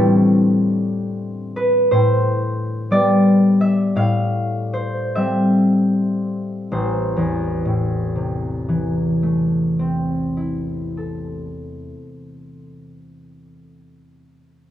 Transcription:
harp
Already playing: A2 G3 A3 C4 E4 G4 A4 E5
1.56 B4
1.91 A2 C5
2.91 G3 B3 D5
3.61 E5
3.96 A2 F5
4.73 C5
5.16 G3 C4 E5
6.72 A1 C5
7.17 E2
7.65 A2
8.16 C3
8.69 E3
9.23 A3
9.79 C4
10.37 E4
10.97 A4

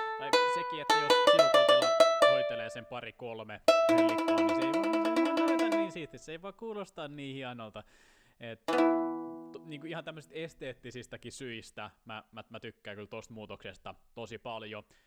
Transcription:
pipa
Already playing: A4
0.33 B4
0.90 A4
1.10 B4
1.27 D5
1.39 E5
1.54 D5
1.69 D5
1.82 E5
2.00 E5
2.22 D5
3.68 E5
3.89 E4
3.98 E4
4.09 E4
4.18 E4
4.28 E4
4.38 E4
4.49 E4
4.62 E4
4.74 E4
4.83 E4
4.93 E4
5.05 E4
5.16 E4
5.25 E4
5.37 E4
5.48 E4
5.59 E4
5.72 E4
8.68 E3
8.73 B3
8.78 E4

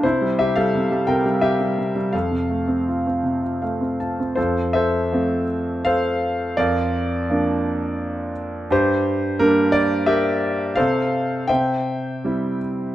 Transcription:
grand piano
0.03 C3 E4 C5
0.22 G3
0.39 C3 G4 E5
0.56 G3 A4 F5
0.75 C3
0.91 G3
1.07 C3 A#4 G5
1.26 G3
1.41 C3 G4 E5
1.60 G3
1.78 C3
1.96 G3
2.13 F2 A4 F5
2.31 C3
2.50 A3
2.68 C4
2.88 F4
3.07 C4
3.23 C3
3.43 F4
3.62 A3 F5
3.81 C4
4.00 F4 A5
4.20 C4
4.35 F2 F4 A4 C5
4.73 A4 C5 E5
5.12 F3 A3 C4
5.85 A4 C5 F5
6.57 F2 F4 A#4 D5
7.30 F3 A#3 D4
8.71 G2 G4 C5
9.39 G3 A#3 D4 A#4
9.72 D5
10.06 G4 A#4 E5
10.76 C3 A4 C5 F5
11.48 C3 C5 E5 G5
12.24 G3 C4 E4

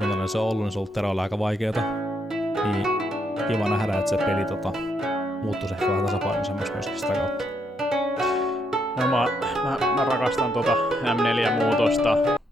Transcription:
lute
Already playing: F#2 F#3
0.01 A3 F#4
1.73 A2 E3 A3 C#4
2.31 E4
2.55 G#2 E3 B3 G#4
2.73 E4
2.84 F#4
3.00 E4
3.11 D4
3.36 A2 E3 A3 C#4
3.54 E4
3.66 F#4
3.80 E4
3.93 D4
4.18 A2 E3 A3 C#4
4.74 E4
4.99 F#2 F#3 A3 C#4
5.53 E4
5.78 F2 G#3 B3 F#4
6.08 F4
6.21 D4
6.33 C#4
6.58 F#2 F#3 A3 B3
6.86 E4
7.02 D4
7.14 C#4
7.40 B3
7.79 D4
7.92 C#4
8.16 F#2 A3 C#4 F#4
8.73 A4
8.97 F2 B3 C#4 C#5
9.26 B4
9.42 A4
9.55 G#4
9.78 F#2 A3 C#4 F#4
9.97 G#4
10.10 A4
10.26 B4
10.38 A4
10.62 E3 G#3 C#4 C#5
10.91 B4
11.07 A4
11.18 G#4
11.43 D3 F#3 B3
11.60 C#4
11.72 D4
11.86 E4
11.98 D4
12.24 C#3 F3 B3 G#4

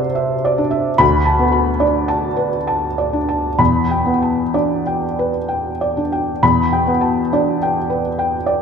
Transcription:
felt piano
Already playing: C3 C4 D4 C5 D5 E5 F#5 C6
0.15 E5
0.45 D5
0.58 D4
0.71 E5
0.98 D2 B5
1.25 A5
1.39 B3
1.52 B5
1.80 D4 D5
2.08 A5
2.36 B4
2.67 A5
2.98 D5
3.13 D4
3.29 A5
3.59 E2 B5
3.91 G5
4.06 B3
4.22 A5
4.54 D4 D5
4.87 G5
5.19 B4
5.48 G5
5.81 D5
5.97 D4
6.12 G5
6.43 E2 B5
6.72 G5
6.87 B3
7.01 A5
7.33 D4 D5
7.62 G5
7.90 B4
8.19 G5
8.46 D5

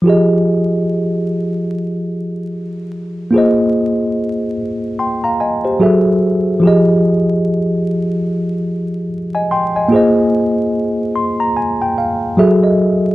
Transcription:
tine electric piano
0.02 F3 F4 G4
0.07 G#4 D#5
3.31 A#3 F4 G#4
3.36 C5 D#5
4.99 G5 C6
5.24 F5 A#5
5.40 D#5 G#5
5.65 G4 C5
5.79 F#3 F#4 G#4 A4 E5
6.60 F3 F4 G4
6.65 G#4 D#5
9.35 D#5 G#5
9.51 G5 C6
9.76 D#5 G#5
9.88 A#3 F4 G#4
9.94 C5 D#5
11.16 C6
11.40 A#5
11.57 G#5
11.82 G5
11.98 F5
12.37 F#3 F#4 G#4 A4 E5
12.64 D#5

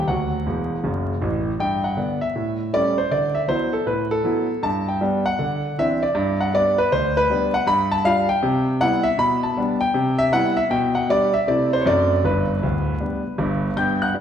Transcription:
grand piano
0.07 D2 F#3 F#4 F#5
0.46 E1 E2
0.84 F#1 F#2
1.22 A1 A2
1.60 G2 G5
1.84 F#5
1.97 D3 B3 D4
2.21 E5
2.35 A2
2.73 G3 A3 C#4 D5
2.98 C5
3.11 D3 D5
3.35 E5
3.48 F#3 B3 E4 C5
3.73 A4
3.86 A2 B4
4.11 A4
4.24 F#3 B3 E4
4.63 G2 A5
4.88 G5
5.01 G3 B3 D4
5.26 F#5
5.39 D3
5.78 E3 C4 D4 E5
6.03 D5
6.15 G2
6.41 F#5
6.54 G3 B3 D4 D5
6.78 B4
6.92 D2 C5
7.17 B4
7.30 G3 B3 D4
7.54 F#5
7.67 G2 B5
7.92 A5
8.05 G3 D4 F4 F5
8.29 G5
8.43 C3
8.80 G3 B3 E4 F#5
9.03 E5
9.18 B2 B5
9.43 A5
9.57 G3 B3 D4
9.81 G5
9.94 C3
10.19 E5
10.32 G3 B3 E4 F#5
10.57 E5
10.70 B2 G5
10.95 F#5
11.09 G3 D4 G4 D5
11.34 E5
11.47 C3 A3 C4 E4 D5
11.73 C5
11.81 C#5
11.86 F#2 A3 C4 D4 D5
12.24 G1 G2 B4
12.62 D1 D2
13.00 G3 B3 D4
13.38 G1 G2
13.77 G2 B3 G5 G6
14.02 F#5 F#6
14.14 G3 B3 D4

